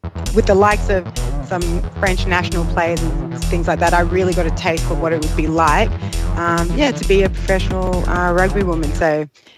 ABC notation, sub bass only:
X:1
M:4/4
L:1/16
Q:1/4=133
K:Em
V:1 name="Sub bass" clef=bass
z2 E,,, E,,, z2 E,,, E,,, z2 E,,, E,,, z2 E,,, E,,, | z2 E,,, E,,, z2 E,,, E,,, z2 E,,, E,,, z2 E,,, E,,, | z2 E,,, E,,, z2 E,,, E,,, z2 E,,, E,,, z2 E,,, E,,, | z2 E,,, E,,, z2 E,,, E,,, z2 E,,, E,,, z2 E,,, E,,, |
z2 =F,,, F,,, z2 F,,, F,,, z2 F,,, F,,, z2 F,,, F,,, |]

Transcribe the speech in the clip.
with the likes of some French national players and things like that, I really got a taste for what it would be like, um, yeah, to be a professional uh, rugby woman. So